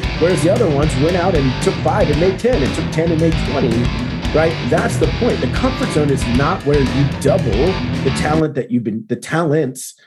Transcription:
0.03 0.16 E1 medium
0.03 0.15 E2 medium
0.03 0.15 B2 loud
0.03 kick loud
0.03 ride medium
0.16 0.41 G1 medium
0.16 0.42 G2 medium
0.16 0.42 D3 medium
0.16 0.42 G3 loud
0.30 ride medium
0.42 0.67 E1 medium
0.42 0.64 E2 medium
0.42 0.64 B2 medium
0.56 snare loud
0.56 ride medium
0.68 0.81 E1 medium
0.68 0.81 E2 medium
0.68 0.82 B2 medium
0.82 1.19 E1 medium
0.82 1.20 E2 medium
0.82 1.21 B2 loud
0.82 1.21 E3 loud
0.82 kick medium
0.82 ride medium
1.09 ride loud
1.21 1.34 E1 medium
1.21 1.35 E2 medium
1.21 1.35 B2 medium
1.35 1.71 G1 medium
1.35 1.74 G2 medium
1.35 1.74 D3 medium
1.35 1.74 G3 medium
1.35 kick loud
1.35 ride medium
1.62 snare medium
1.62 ride medium
1.74 1.99 E1 medium
1.74 1.95 E2 medium
1.74 1.96 B2 medium
1.88 ride medium
2.00 2.13 E1 medium
2.00 2.13 E2 medium
2.00 2.12 B2 medium
2.00 kick medium
2.13 2.26 A1 medium
2.13 2.26 A2 loud
2.13 2.26 E3 medium
2.13 kick loud
2.13 ride medium
2.40 ride medium
2.52 2.77 E1 medium
2.52 2.79 E2 medium
2.52 2.79 B2 medium
2.52 2.79 E3 loud
2.52 kick medium
2.65 snare loud
2.65 ride medium
2.78 2.91 E1 medium
2.78 2.92 E2 medium
2.78 2.93 B2 medium
2.92 muted picked electric bass stroke soft
2.92 muted distorted electric guitar stroke medium
2.92 ride medium
3.06 3.30 E1 medium
3.06 3.27 E2 medium
3.06 3.27 B2 medium
3.19 ride medium
3.32 3.44 A1 medium
3.32 3.45 A2 medium
3.32 3.45 E3 medium
3.32 kick medium
3.45 3.57 G1 medium
3.45 3.58 G2 medium
3.45 3.59 D3 loud
3.45 ride medium
3.59 3.71 E1 medium
3.59 3.71 E2 medium
3.59 3.71 B2 medium
3.71 3.85 E1 medium
3.71 3.85 E2 medium
3.71 3.83 B2 medium
3.71 snare loud
3.71 ride medium
3.84 3.97 D2 medium
3.84 3.97 D3 medium
3.84 3.97 A3 loud
3.84 kick loud
3.97 4.10 E1 medium
3.97 4.09 E2 medium
3.97 4.09 B2 medium
3.97 ride medium
4.10 4.24 E1 medium
4.10 4.22 E2 medium
4.10 4.22 B2 medium
4.23 4.37 E1 loud
4.23 4.36 E2 loud
4.23 4.36 B2 loud
4.23 kick loud
4.23 ride medium
4.37 4.62 G1 medium
4.37 4.63 G2 medium
4.37 4.63 D3 loud
4.37 4.63 G3 loud
4.51 ride medium
4.63 4.89 E1 medium
4.63 4.85 E2 medium
4.63 4.85 B2 medium
4.77 snare loud
4.77 ride medium
4.89 5.03 E1 medium
4.89 5.01 E2 medium
4.89 5.01 B2 medium
5.02 5.40 E1 medium
5.02 5.41 E2 medium
5.02 5.42 B2 loud
5.02 5.42 E3 medium
5.02 kick medium
5.02 ride medium
5.30 ride medium
5.42 5.56 E1 medium
5.42 5.55 E2 medium
5.42 5.55 B2 medium
5.55 5.93 G1 loud
5.55 5.94 G2 medium
5.55 5.94 D3 loud
5.55 5.95 G3 loud
5.55 kick loud
5.55 ride medium
5.83 snare loud
5.83 ride loud
5.95 6.20 E1 medium
5.95 6.16 E2 medium
5.95 6.16 B2 medium
6.09 ride medium
6.21 6.34 E1 medium
6.21 6.34 E2 medium
6.21 6.33 B2 loud
6.21 kick medium
6.34 6.47 A1 medium
6.34 6.47 A2 medium
6.34 6.47 E3 loud
6.34 kick medium
6.34 ride loud
6.60 ride medium
6.73 6.98 E1 medium
6.73 6.99 E2 medium
6.73 6.99 B2 medium
6.73 7.00 E3 medium
6.73 kick medium
6.86 snare loud
6.86 ride medium
7.00 7.13 E1 medium
7.00 7.13 E2 medium
7.00 7.14 B2 medium
7.12 muted distorted electric guitar stroke medium
7.12 ride medium
7.16 muted picked electric bass stroke soft
7.27 7.52 E1 medium
7.27 7.49 E2 medium
7.27 7.49 B2 medium
7.38 ride medium
7.52 7.66 A1 medium
7.52 7.65 A2 medium
7.52 7.66 E3 medium
7.52 kick loud
7.66 7.79 G1 medium
7.66 7.79 G2 medium
7.66 7.79 D3 medium
7.66 ride medium
7.79 7.93 E1 medium
7.79 7.92 E2 medium
7.79 7.92 B2 medium
7.93 8.06 E1 medium
7.93 8.06 E2 medium
7.93 8.05 B2 medium
7.93 snare medium
8.06 8.19 D2 medium
8.06 8.19 D3 medium
8.06 8.19 A3 medium
8.19 8.32 E1 medium
8.19 8.32 E2 medium
8.19 8.32 B2 medium
8.19 snare medium
8.33 8.40 E1 medium
8.33 8.40 E2 medium
8.33 8.40 B2 medium
8.33 snare medium

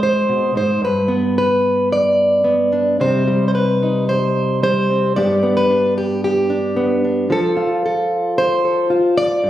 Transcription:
0.00 0.28 G#2 medium
0.00 0.79 G#3 medium
0.00 0.80 C4 soft
0.00 0.80 D#4 soft
0.00 0.56 C5 medium
0.29 0.55 B2 medium
0.55 0.81 G#2 medium
0.55 0.83 C5 medium
0.82 3.00 G2 medium
0.82 1.37 B4 medium
1.08 2.43 B3 medium
1.38 1.92 B4 medium
1.92 3.01 D5 medium
2.44 2.97 B3 medium
2.72 2.97 D4 soft
3.00 5.17 C3 medium
3.00 3.27 G3 soft
3.00 4.89 C4 soft
3.00 3.81 D#4 soft
3.00 3.47 C5 medium
3.27 4.62 G3 medium
3.48 3.54 C5 medium
3.55 4.09 B4 medium
3.83 5.14 D#4 soft
4.09 4.62 C5 medium
4.63 5.14 G3 medium
4.63 5.16 C5 loud
4.90 5.14 C4 soft
5.16 7.30 G2 medium
5.16 5.42 B3 soft
5.16 5.69 D4 soft
5.16 5.97 G4 soft
5.16 5.56 D5 loud
5.43 6.75 B3 medium
5.57 5.97 B4 loud
5.70 6.49 D4 soft
5.98 6.23 G4 medium
6.24 7.31 G4 medium
6.50 7.03 D4 soft
6.76 7.27 B3 medium
7.04 7.28 D4 soft
7.30 9.44 F3 medium
7.30 7.84 A4 medium
7.57 8.89 F4 medium
7.86 8.63 A4 medium
8.38 9.17 C5 loud
8.64 9.41 A4 medium
8.90 9.41 F4 medium
9.18 9.49 D5 loud
9.44 9.49 G2 medium

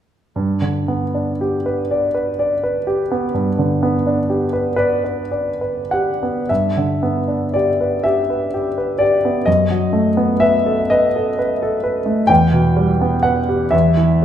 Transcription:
0.36 3.30 G2 soft
0.62 1.04 D3 soft
0.88 1.30 B3 soft
1.14 1.56 D4 soft
1.41 1.81 G4 soft
1.66 2.05 B4 soft
1.91 2.29 D5 soft
2.15 2.53 B4 soft
2.39 2.77 D5 soft
2.64 3.02 B4 soft
2.87 3.25 G4 soft
3.12 3.48 B3 soft
3.34 6.45 G2 soft
3.59 3.95 D3 soft
3.83 4.19 B3 soft
4.07 4.43 D4 soft
4.30 4.68 G4 soft
4.53 4.75 B4 soft
4.76 5.03 B4 medium
4.76 5.20 D5 soft
5.04 5.49 B4 soft
5.31 5.79 D5 soft
5.61 6.10 B4 soft
5.91 6.40 G4 soft
5.91 6.49 F#5 medium
6.23 6.50 B3 soft
6.49 9.44 G2 soft
6.49 7.54 E5 medium
6.77 7.18 D3 soft
7.03 7.44 B3 soft
7.28 7.69 D4 soft
7.54 7.96 G4 soft
7.54 8.05 D5 medium
7.81 8.20 B4 soft
8.04 8.44 G4 soft
8.04 9.00 E5 medium
8.30 8.68 B4 soft
8.54 8.92 G4 soft
8.78 9.15 B4 soft
8.99 9.38 G4 soft
8.99 9.46 D5 medium
9.25 9.47 B3 soft
9.46 12.26 F#2 soft
9.46 10.40 D#5 medium
9.70 10.07 F#3 soft
9.93 10.31 A3 soft
10.17 10.56 B3 soft
10.40 10.81 B4 soft
10.40 10.90 E5 medium
10.66 11.05 A4 soft
10.90 11.29 B4 soft
10.90 11.38 D#5 medium
11.16 11.53 A4 soft
11.39 11.75 B4 soft
11.62 11.98 A4 soft
11.84 12.20 B4 soft
12.06 12.29 A3 soft
12.27 13.69 E2 medium
12.27 13.23 G5 medium
12.52 12.91 B2 soft
12.77 13.15 G3 soft
13.01 13.39 B3 soft
13.23 13.63 B4 soft
13.23 13.72 F#5 medium
13.49 13.73 G4 soft
13.71 14.24 E2 soft
13.71 14.24 E5 medium
13.97 14.24 E3 soft

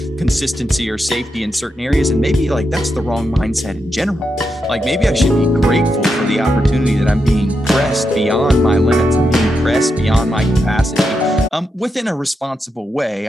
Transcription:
0.00 1.90 D2 medium
0.00 1.88 C#4 medium
0.00 1.90 E4 medium
0.00 1.91 F#4 medium
0.00 1.92 A4 medium
0.28 kick medium
0.28 closed hi-hat medium
0.53 cross-stick soft
0.69 kick medium
0.69 closed hi-hat medium
1.09 cross-stick loud
1.09 closed hi-hat medium
1.34 cross-stick soft
1.53 closed hi-hat soft
1.90 5.18 D2 medium
1.90 4.34 C#4 medium
1.90 4.35 E4 medium
1.90 kick medium
1.90 closed hi-hat medium
1.95 4.37 F#4 medium
1.95 3.97 A4 medium
2.34 kick medium
2.34 closed hi-hat medium
2.74 cross-stick loud
2.74 closed hi-hat medium
3.16 closed hi-hat medium
3.36 kick medium
3.58 closed hi-hat medium
3.98 closed hi-hat medium
4.22 4.61 D5 soft
4.22 4.60 F#5 medium
4.37 cross-stick medium
4.37 closed hi-hat medium
4.63 4.81 C#5 soft
4.63 4.80 E5 medium
4.63 cross-stick soft
4.81 5.02 B4 medium
4.81 5.02 D5 medium
4.81 closed hi-hat soft
5.03 5.43 A4 soft
5.03 5.43 C#5 medium
5.03 kick medium
5.20 5.89 A1 medium
5.20 8.48 C#3 medium
5.20 11.49 A3 medium
5.20 6.73 B3 medium
5.20 8.48 B3 medium
5.20 6.74 C#4 medium
5.20 6.75 E4 medium
5.20 8.48 G#4 medium
5.20 kick loud
5.20 closed hi-hat medium
5.20 maracas medium
5.24 5.30 F#4 medium
5.30 6.79 G#4 medium
5.44 maracas soft
5.62 6.01 B3 medium
5.62 6.01 C#4 medium
5.62 6.02 G#4 medium
5.62 kick medium
5.62 closed hi-hat medium
5.86 maracas soft
6.03 finger snap medium
6.03 snare loud
6.03 clap medium
6.03 closed hi-hat medium
6.03 maracas medium
6.26 maracas soft
6.45 7.87 C#2 medium
6.45 6.57 B3 medium
6.45 6.57 C#4 medium
6.45 6.58 G#4 medium
6.45 closed hi-hat medium
6.65 kick medium
6.65 maracas soft
6.86 closed hi-hat medium
6.86 maracas medium
7.08 kick medium
7.08 maracas medium
7.26 kick medium
7.26 closed hi-hat medium
7.50 maracas medium
7.67 7.90 C#5 soft
7.67 7.90 E5 medium
7.67 finger snap medium
7.67 snare loud
7.67 clap medium
7.67 closed hi-hat medium
7.67 maracas medium
7.91 8.09 A4 soft
7.91 8.09 C#5 medium
7.91 maracas soft
8.08 8.31 G#4 medium
8.08 8.31 B4 medium
8.08 closed hi-hat medium
8.08 maracas soft
8.30 8.50 F#4 medium
8.30 8.51 A4 medium
8.30 maracas medium
8.49 9.70 E1 loud
8.49 11.49 E3 medium
8.49 10.02 B3 medium
8.49 10.03 D4 medium
8.49 11.49 D4 medium
8.49 11.49 F#4 medium
8.49 10.03 F#4 medium
8.49 10.04 A4 medium
8.49 kick loud
8.49 closed hi-hat medium
8.49 maracas medium
8.73 maracas soft
8.91 9.29 A3 medium
8.91 9.30 D4 medium
8.91 9.30 F#4 loud
8.91 closed hi-hat medium
9.14 maracas soft
9.32 finger snap medium
9.32 snare loud
9.32 clap medium
9.32 closed hi-hat medium
9.32 maracas medium
9.56 maracas soft
9.74 9.85 A3 medium
9.74 9.86 D4 medium
9.74 9.86 F#4 medium
9.74 muted fretless electric bass stroke soft
9.74 closed hi-hat medium
9.97 10.12 F#1 loud
9.97 maracas soft
10.14 kick medium
10.14 closed hi-hat medium
10.14 maracas medium
10.38 10.71 B1 medium
10.38 snare soft
10.38 maracas medium
10.55 kick medium
10.55 closed hi-hat medium
10.79 kick medium
10.79 maracas soft
10.96 11.19 C#5 medium
10.96 11.19 E5 medium
10.96 finger snap medium
10.96 snare loud
10.96 clap medium
10.96 closed hi-hat medium
10.96 maracas medium
11.20 11.49 D5 medium
11.20 11.49 F#5 medium
11.20 maracas soft
11.38 kick medium
11.38 closed hi-hat medium
11.38 maracas soft

